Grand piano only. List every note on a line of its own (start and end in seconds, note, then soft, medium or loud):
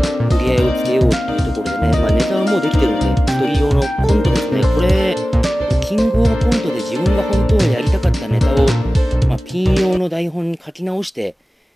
0.00 0.58 C4 medium
0.00 0.59 D4 medium
0.00 0.59 A4 medium
0.00 0.59 A#4 medium
0.58 1.39 A#3 medium
0.58 1.39 C4 medium
0.58 1.40 D#4 medium
0.58 1.40 C5 medium
1.92 2.55 A#3 medium
1.92 2.55 C4 medium
1.92 2.55 D#4 medium
1.92 2.56 F4 medium
2.73 3.55 A#3 medium
2.73 3.55 D4 medium
2.73 3.55 D#4 medium
2.73 3.56 C5 medium
4.09 4.60 A#3 medium
4.09 4.61 D4 medium
4.09 4.63 D#4 medium
4.09 4.62 C5 medium
4.62 5.50 A#3 medium
4.62 5.50 D4 medium
4.62 5.50 A4 medium
4.62 5.51 C5 medium
6.25 6.87 A#3 medium
6.25 6.88 D4 medium
6.25 6.88 A4 medium
6.25 6.88 C5 medium
7.06 7.87 A#3 medium
7.06 7.87 D4 medium
7.06 7.88 A4 medium
7.06 7.88 D5 loud
8.41 9.04 A#3 medium
8.41 9.04 D4 medium
8.41 9.04 A4 medium
8.41 9.04 C5 loud